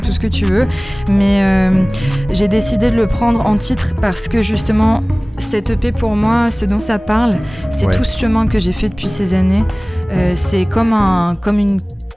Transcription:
<<
  \new Staff \with { instrumentName = "Soprano saxophone" } { \time 5/4 \key e \major \tempo 4 = 107 r4 gis'4 b'4 cis''8 b'8 dis''4 | cis''4 b'4 a'8 gis'4 r4. | r4 b'4 dis''4 e''8 dis''4 r8 | r4 gis'4 b'8 a'8 gis'4 a'4 | }
  \new Staff \with { instrumentName = "Synth arpeggio sound" } { \time 5/4 \key e \major b8 cis'8 dis'4 e'4 dis'8 cis'8 dis'8 cis'8 | b8 cis'8 dis'4 e'4 dis'8 cis'8 dis'8 cis'8 | b8 cis'8 dis'4 e'4 dis'8 cis'8 dis'8 cis'8 | b8 cis'8 dis'4 e'4 dis'8 cis'8 dis'8 cis'8 | }
  \new Staff \with { instrumentName = "Fingered electric bass" } { \clef bass \time 5/4 \key e \major e,8. e,8 r16 b,,8 r8 b,,16 r16 gis,8 cis8 r8 b,,8 | a,,8. a,,8 r16 e,8 r8 e,16 r16 cis,8 fis,8 r8 a,,8 | e,,8. e,,8 r16 b,,8 r8 b,,16 r16 gis,,8 cis,8 r8 e,,8 | a,,8. a,,8 r16 e,8 r8 e,16 r16 cis,8 fis,8 r8 a,,8 | }
  \new DrumStaff \with { instrumentName = "Drums" } \drummode { \time 5/4 <hh bd>8 hh8 <hh sn>8 hh8 hh8 hh8 <hh sn>8 hh8 <hh bd>8 hh8 | <hh bd>8 hh8 <hh sn>8 hh8 hh8 hh8 <hh sn>8 hh8 <hh bd>8 hh8 | <hh bd>8 hh8 <hh sn>8 hh8 hh8 hh8 <hh sn>8 hh8 <hh bd>8 hh8 | <hh bd>8 hh8 <hh sn>8 hh8 <hh bd>8 hh8 <hh sn>8 hh8 hh8 <hh bd>8 | }
>>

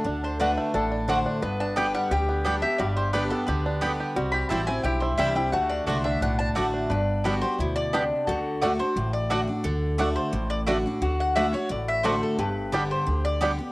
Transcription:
<<
  \new Staff \with { instrumentName = "Mandolin" } { \time 4/4 \key d \mixolydian \tempo 4 = 175 r8 c''8 d''8 r2 r8 | r8 a''8 g''8 fis''8 g''4. e''8 | d''8 c''8 b'8 a'8 b'4. r8 | r8 b''8 a''8 gis''8 g''8 c''8 e''8 g''8 |
fis''8 d''8 c''8 e''8 fis''8 a''8 r4 | b'4. c''4 d''8 r4 | a'4. c''4 d''8 r4 | a'4. c''4 d''8 r4 |
r8 fis''8 e''8 cis''8 d''8 e''8 c''8 a'8 | b'4. c''4 d''8 r4 | }
  \new Staff \with { instrumentName = "Mandolin" } { \time 4/4 \key d \mixolydian r4 <a fis' d'' fis''>16 r4. r16 <a fis' d'' fis''>16 r8. | r4 <b g' d'' g''>16 r4. r16 <b g' d'' g''>16 r8. | r4 <b g' d'' g''>16 r4. r16 <b g' d'' g''>16 r8. | r4 <c' e' c'' g''>16 r4. r16 <c' e' c'' g''>16 r8. |
r4 <a fis' d'' fis''>16 r4. r16 <a fis' d'' fis''>16 r8. | r4 <b g' d'' g''>16 r4. r16 <b g' d'' g''>16 r8. | r4 <a fis' d'' fis''>16 r4. r16 <a fis' d'' fis''>16 r8. | r4 <a fis' d'' fis''>16 r4. r16 <a fis' d'' fis''>16 r8. |
r4 <a fis' d'' fis''>16 r4. r16 <a fis' d'' fis''>16 r8. | r4 <b g' d'' g''>16 r4. r16 <b g' d'' g''>16 r8. | }
  \new Staff \with { instrumentName = "Resonator guitar played with a steel bar" } { \time 4/4 \key d \mixolydian a'4 b'4 a'4 c''4 | b'4 b'4 g'2 | g'1 | fis'2 e'4 g'4 |
fis'2.~ fis'8 r8 | d'4 fis'4 e'4 d'4 | fis'1~ | fis'1 |
fis'2. a'4 | g'1 | }
  \new Staff \with { instrumentName = "Five-string banjo" } { \time 4/4 \key d \mixolydian d'8 d'8 d'8 a8 d'8 d'8 d'8 d'8 | b8 d'8 g'8 g8 g'8 b8 d'8 g'8 | g8 g'8 d'8 b8 g'8 d'8 b8 g'8 | g8 g'8 e'8 c'8 g'8 e'8 g8 e'8 |
a8 d'8 d'8 d'8 d'8 d'8 a8 d'8 | r4 <g b d'>8 r4. <g b d'>8 r8 | r4 <a d'>8 r4. <a d'>8 r8 | r4 <a d'>8 r4. <a d'>8 r8 |
r4 <a d'>8 r4. <a d'>8 r8 | r4 <g b d'>8 r4. <g b d'>8 r8 | }
  \new Staff \with { instrumentName = "Steel-string acoustic guitar" } { \time 4/4 \key d \mixolydian << { r4 <d a d' fis'>4 r4 <d a d' fis'>4 | r4 <d g b g'>4 r4 <d g b g'>8 <b g'>8 | r4 <d g b g'>8 <b g'>8 r4 <d g b g'>4 | r4 <e g c' e'>8 <c' e'>8 r4 <e g c' e'>8 <c' e'>8 |
r4 <d a d' fis'>4 r4 <d a d' fis'>4 | r4 <d g b g'>8 <b g'>8 r2 | r4 <d a d' fis'>8 <d' fis'>8 r4 <d a d' fis'>8 <d' fis'>8 | r4 <d a d' fis'>4 r4 <d a d' fis'>8 <d' fis'>8 |
r4 <d a d' fis'>8 <d' fis'>8 r4 <d a d' fis'>4 | r4 <d g b g'>4 r4 <d g b g'>8 <b g'>8 | } \\ { d2 a,2 | g,2 d2 | g,2 d2 | c2 g,2 |
d2 a,2 | g,2 b,4 c4 | d2 a,2 | d2 a,2 |
d2 a,2 | g,2 d2 | } >> }
  \new Staff \with { instrumentName = "Upright bass" } { \clef bass \time 4/4 \key d \mixolydian d,2 a,,2 | g,,2 d,2 | g,,2 d,2 | c,4 a,,4 b,,4 c,4 |
d,4 c,4 b,,4 a,,4 | g,,2 d,2 | d,2 a,,2 | d,2 a,,2 |
d,2 a,,2 | g,,2 d,2 | }
>>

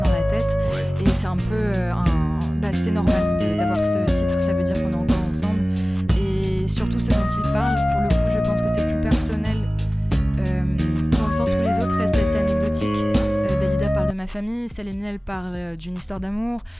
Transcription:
<<
  \new Staff \with { instrumentName = "Analog synth lead" } { \time 6/8 \key des \major \tempo 4. = 60 des''2 r4 | r4. ees''8. f''16 ees''8 | des''2 r4 | r4. ees''8. ges''16 f''8 |
ees''2 r4 | r4. des''8. f''16 ees''8 | des''4 des''4. ees''8 | }
  \new Staff \with { instrumentName = "Clean electric guitar" } { \clef bass \time 6/8 \key des \major <aes, aes>4 <ges, ges>8 r8 <bes, bes>4 | <ees ees'>4 <f f'>4 <aes aes'>4 | <f f'>4 <ees ees'>8 r8 <ges ges'>4 | <aes, aes>4 <bes, bes>4 <des des'>4 |
<bes, bes>4 <ees ees'>4 <aes, aes>4 | <des des'>4 <ees ees'>4 <ges ges'>4 | <ees ees'>4 <aes aes'>4 <des des'>4 | }
  \new Staff \with { instrumentName = "Picked electric bass" } { \clef bass \time 6/8 \key des \major aes,,4 ges,,8 ges,,8 bes,,4 | ees,4 f,4 aes,4 | f,4 ees,8 ees,8 ges,4 | aes,,4 bes,,4 des,4 |
bes,,4 ees,4 aes,,4 | des,4 ees,4 ges,4 | ees,4 aes,4 des,4 | }
  \new DrumStaff \with { instrumentName = "Drums" } \drummode { \time 6/8 <hh bd>8 hh8 hh8 <hh bd sn>8 hh8 hh8 | <hh bd>8 hh8 hh8 <hh bd sn>8 hh8 hh8 | <hh bd>8 hh8 hh8 <hh bd sn>8 hh8 hh8 | <hh bd>8 hh8 hh8 <hh bd sn>8 hh8 hh8 |
<hh bd>8 hh8 hh8 <hh bd sn>8 hh8 hh8 | <hh bd>8 hh8 hh8 <hh bd sn>8 hh8 hh8 | <hh bd>8 hh8 hh8 <hh bd sn>8 hh8 hh8 | }
>>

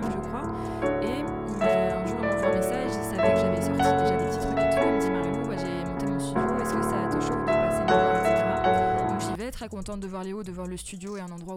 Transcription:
<<
  \new Staff \with { instrumentName = "Grand piano" } { \time 4/4 \key d \lydian \tempo 4 = 78 << { r4 cis''4 e''8. d''16 cis''8. r16 | e''8. fis''4 e''16 cis''4. r8 | r4. e''8 fis''8 e''8 fis''8. r16 | } \\ { r4 <fis' a'>4 <a' cis''>4 <fis' a'>4 | <a' cis''>8. <a' cis''>4~ <a' cis''>16 <e' a'>2 | r2 <a' cis''>4 <a' cis''>4 | } >> }
  \new Staff \with { instrumentName = "Grand piano" } { \clef bass \time 4/4 \key d \lydian <d,, d,>8 a,8 d8 a,8 fis8 a,8 fis8 a,8 | <fis,, fis,>8 cis8 a8 cis8 cis'8 cis8 cis'8 cis8 | <d,, d,>8 a,8 d8 a,8 fis8 a,8 fis8 a,8 | }
>>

